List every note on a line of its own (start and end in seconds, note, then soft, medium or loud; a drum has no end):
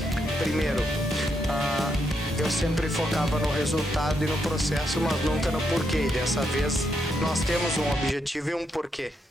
0.00 0.10 F3 medium
0.00 0.10 A3 medium
0.00 0.07 E5 medium
0.11 0.24 F1 medium
0.11 0.26 F3 medium
0.11 0.27 A3 medium
0.11 0.26 F5 loud
0.11 kick loud
0.11 open hi-hat medium
0.27 0.41 F1 medium
0.27 0.44 F3 medium
0.27 0.44 A3 medium
0.27 0.44 C4 loud
0.27 0.45 D5 medium
0.27 open hi-hat medium
0.44 0.57 F1 medium
0.44 0.60 F3 medium
0.44 0.60 A3 medium
0.44 0.68 C5 medium
0.44 snare loud
0.44 open hi-hat medium
0.61 0.74 C2 medium
0.61 0.77 F3 medium
0.61 0.77 A3 medium
0.61 kick medium
0.61 open hi-hat medium
0.70 0.93 D5 medium
0.78 0.90 D2 medium
0.78 0.94 D3 medium
0.78 0.94 A3 medium
0.78 0.94 D4 medium
0.78 kick loud
0.78 open hi-hat medium
0.94 1.07 A1 medium
0.94 1.09 D3 medium
0.94 1.10 A3 medium
0.94 1.90 D5 loud
0.94 open hi-hat medium
1.11 1.23 D2 medium
1.11 1.27 D3 medium
1.11 1.27 A3 medium
1.11 1.27 D4 loud
1.11 snare loud
1.11 open hi-hat medium
1.27 1.40 D2 medium
1.27 1.43 D3 medium
1.27 1.43 A3 medium
1.27 kick medium
1.27 open hi-hat medium
1.44 1.57 D2 medium
1.44 1.59 D3 medium
1.44 1.59 A3 medium
1.44 kick loud
1.44 open hi-hat medium
1.61 1.73 D2 medium
1.61 1.77 D3 medium
1.61 1.77 A3 loud
1.61 1.77 D4 loud
1.61 open hi-hat medium
1.78 1.90 D2 medium
1.78 1.93 D3 medium
1.78 1.93 A3 medium
1.78 snare loud
1.78 open hi-hat medium
1.94 2.09 D3 medium
1.94 2.07 D3 medium
1.94 2.10 A3 medium
1.94 kick medium
1.94 open hi-hat medium
2.11 2.24 A1 medium
2.11 2.27 A2 medium
2.11 2.27 E3 medium
2.11 2.27 A3 medium
2.11 2.62 C#5 loud
2.11 kick loud
2.11 open hi-hat medium
2.28 2.40 E1 medium
2.28 2.43 A2 medium
2.28 2.43 E3 medium
2.28 open hi-hat medium
2.44 2.57 A1 medium
2.44 2.59 A2 medium
2.44 2.60 E3 loud
2.44 2.60 A3 loud
2.44 snare loud
2.44 open hi-hat medium
2.60 2.74 A1 medium
2.60 2.76 A2 medium
2.60 2.76 E3 medium
2.60 2.77 B4 medium
2.60 kick medium
2.60 open hi-hat medium
2.78 2.90 A1 medium
2.78 2.93 A2 medium
2.78 2.93 E3 medium
2.78 2.93 A4 medium
2.78 kick loud
2.78 open hi-hat medium
2.94 3.07 A1 medium
2.94 3.10 A2 medium
2.94 3.10 E3 loud
2.94 3.10 A3 loud
2.94 3.10 C#5 medium
2.94 open hi-hat soft
3.11 3.23 A1 medium
3.11 3.26 A2 medium
3.11 3.26 E3 medium
3.11 3.35 C#5 medium
3.11 snare loud
3.11 open hi-hat medium
3.28 3.40 A2 medium
3.28 3.43 A2 medium
3.28 3.43 E3 medium
3.28 kick medium
3.28 open hi-hat medium
3.38 3.62 D5 medium
3.44 3.57 G1 medium
3.44 3.60 G2 medium
3.44 3.60 D3 medium
3.44 3.60 G3 medium
3.44 kick loud
3.44 open hi-hat medium
3.61 3.73 D2 medium
3.61 3.76 G2 medium
3.61 3.76 D3 medium
3.61 4.07 B4 medium
3.61 open hi-hat medium
3.77 3.89 G1 medium
3.77 3.93 G2 medium
3.77 3.93 D3 medium
3.77 3.93 G3 loud
3.77 snare loud
3.77 open hi-hat medium
3.94 4.06 G1 medium
3.94 4.09 G2 medium
3.94 4.09 D3 medium
3.94 kick medium
3.94 open hi-hat medium
4.10 4.23 G1 medium
4.10 4.25 G2 medium
4.10 4.26 D3 medium
4.10 kick loud
4.10 open hi-hat medium
4.27 4.40 G1 medium
4.27 4.43 G2 medium
4.27 4.43 D3 medium
4.27 4.43 G3 loud
4.27 open hi-hat medium
4.44 4.59 G2 medium
4.44 4.59 D3 medium
4.44 snare loud
4.44 open hi-hat medium
4.60 4.75 G2 medium
4.60 4.73 G2 medium
4.60 4.75 D3 medium
4.60 kick medium
4.60 open hi-hat medium
4.76 4.89 F1 medium
4.76 4.92 F3 medium
4.76 4.92 A3 medium
4.76 4.92 C4 loud
4.76 kick loud
4.76 open hi-hat medium
4.93 5.06 C2 medium
4.93 5.08 F3 medium
4.93 5.08 A3 medium
4.93 5.03 A4 medium
4.93 open hi-hat medium
5.03 5.11 B4 medium
5.09 5.23 F1 medium
5.09 5.25 F3 medium
5.09 5.25 A3 medium
5.09 5.25 C4 loud
5.09 5.37 C5 medium
5.09 snare loud
5.09 open hi-hat medium
5.26 5.39 F1 medium
5.26 5.41 F3 medium
5.26 5.42 A3 medium
5.26 kick medium
5.26 open hi-hat medium
5.37 5.43 E5 medium
5.43 5.56 F1 medium
5.43 5.58 F3 medium
5.43 5.58 A3 medium
5.43 5.59 F5 loud
5.43 kick loud
5.43 open hi-hat medium
5.59 5.72 F1 medium
5.59 5.75 F3 medium
5.59 5.76 A3 loud
5.59 5.76 C4 loud
5.59 5.76 D5 medium
5.59 open hi-hat medium
5.76 5.89 F1 medium
5.76 5.91 F3 medium
5.76 5.92 A3 medium
5.76 6.00 C5 medium
5.76 snare loud
5.76 open hi-hat medium
5.93 6.05 D2 medium
5.93 6.08 F3 medium
5.93 6.08 A3 medium
5.93 kick medium
5.93 open hi-hat medium
6.01 6.27 B4 medium
6.09 6.22 E1 medium
6.09 6.26 E3 medium
6.09 6.26 G#3 medium
6.09 6.26 B3 loud
6.09 kick loud
6.09 open hi-hat medium
6.25 6.38 B1 medium
6.25 6.42 E3 medium
6.25 6.42 G#3 medium
6.25 7.22 G#4 medium
6.25 open hi-hat medium
6.42 6.55 E1 medium
6.42 6.59 E3 medium
6.42 6.59 G#3 medium
6.42 6.59 B3 medium
6.42 snare loud
6.42 open hi-hat medium
6.59 6.71 E1 medium
6.59 6.75 E3 medium
6.59 6.75 G#3 medium
6.59 kick medium
6.59 open hi-hat medium
6.75 6.88 E1 medium
6.75 6.91 E3 medium
6.75 6.91 G#3 medium
6.75 kick loud
6.75 open hi-hat medium
6.91 7.04 E1 medium
6.91 7.08 E3 medium
6.91 7.08 G#3 medium
6.91 7.09 B3 medium
6.91 open hi-hat medium
7.08 7.21 E1 medium
7.08 7.24 E3 medium
7.08 7.25 G#3 medium
7.08 7.26 B4 medium
7.08 snare medium
7.25 7.44 E2 medium
7.25 7.41 E3 medium
7.25 7.41 G#3 medium
7.25 7.44 B4 medium
7.25 snare medium
7.41 7.53 A1 loud
7.41 7.59 A2 medium
7.41 7.93 A2 loud
7.41 7.93 E3 medium
7.41 7.58 E3 loud
7.41 7.93 A3 loud
7.41 7.58 A3 loud
7.41 7.92 C#4 loud
7.41 7.92 E4 loud
7.41 7.91 A4 loud
7.41 7.60 C#5 loud
7.41 kick loud
7.41 crash loud
7.41 crash medium
7.58 7.69 A1 medium
7.58 7.74 A2 medium
7.58 7.74 E3 medium
7.58 7.75 A3 loud
7.58 7.76 E5 medium
7.74 7.96 A1 medium
7.74 7.92 A2 medium
7.74 7.91 E3 medium
7.74 7.91 A3 medium
7.74 8.09 F#5 medium
7.74 snare loud
7.74 crash medium
7.91 8.07 A2 medium
7.91 8.11 A2 medium
7.91 8.08 E3 medium
7.91 8.11 E3 medium
7.91 8.08 A3 medium
7.91 8.11 A3 medium
7.91 8.11 C#4 medium
7.91 8.11 E4 medium
7.91 8.11 A4 medium
7.91 kick medium
8.08 8.11 A2 medium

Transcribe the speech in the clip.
primeiro, ah, eu sempre focava no resultado e no processo, mas nunca no porquê. E dessa vez nós temos um objetivo e um porquê.